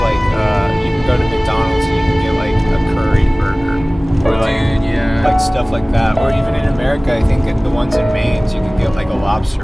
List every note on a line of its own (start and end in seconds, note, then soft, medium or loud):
0.00 0.33 E2 soft
0.00 0.39 B2 soft
0.00 0.26 B3 soft
0.00 0.35 B4 medium
0.11 0.36 E4 soft
0.35 2.27 A2 soft
0.35 3.74 A4 medium
0.59 0.99 E3 soft
0.83 1.23 C#4 soft
1.08 1.48 E4 soft
1.32 1.72 A4 soft
1.58 1.97 C#4 soft
1.81 2.21 E3 soft
2.07 2.46 C#4 soft
2.31 4.22 A2 soft
2.55 2.94 E3 soft
2.79 3.19 C#4 soft
3.03 3.43 E4 soft
3.27 3.67 A4 soft
3.54 3.93 C#4 soft
3.78 4.17 E3 soft
4.02 4.26 C#4 soft
4.25 4.58 A2 soft
4.25 4.59 E4 medium
4.25 5.22 A4 medium
4.25 5.24 C#5 medium
4.59 4.90 A3 soft
4.59 4.90 C#4 soft
4.59 4.90 E4 soft
4.93 5.23 A3 soft
4.93 5.23 C#4 soft
4.93 5.23 E4 soft
5.24 5.54 A3 soft
5.24 5.54 C#4 soft
5.24 5.55 E4 soft
5.24 6.14 A4 medium
5.24 6.14 C#5 medium
5.24 6.17 F#5 medium
5.58 5.85 A3 soft
5.58 5.85 C#4 soft
5.58 5.86 E4 soft
5.88 6.15 A3 soft
5.88 6.15 C#4 soft
5.88 6.16 E4 soft
6.17 6.47 E2 soft
6.17 7.91 A4 medium
6.17 7.91 C#5 medium
6.17 7.94 E5 medium
6.47 6.74 A3 soft
6.47 6.74 C#4 soft
6.47 6.75 E4 soft
6.77 7.04 A3 soft
6.77 7.04 C#4 soft
6.77 7.04 E4 soft
7.06 7.33 A3 soft
7.06 7.33 C#4 soft
7.06 7.33 E4 soft
7.36 7.62 A3 soft
7.36 7.62 C#4 soft
7.36 7.63 E4 soft
7.65 7.92 A3 soft
7.65 7.92 C#4 soft
7.65 7.92 E4 soft
7.92 8.23 A2 soft
7.92 8.79 A4 medium
7.92 8.79 B4 medium
7.92 8.82 D#5 medium
8.23 8.50 F#3 soft
8.23 8.51 B3 soft
8.23 8.51 D#4 soft
8.54 8.81 F#3 soft
8.54 8.81 B3 soft
8.54 8.81 D#4 soft
8.82 9.10 F#3 soft
8.82 9.10 B3 soft
8.82 9.10 D#4 soft
8.82 9.42 C#5 medium
9.13 9.39 F#3 soft
9.13 9.39 B3 soft
9.13 9.40 D#4 soft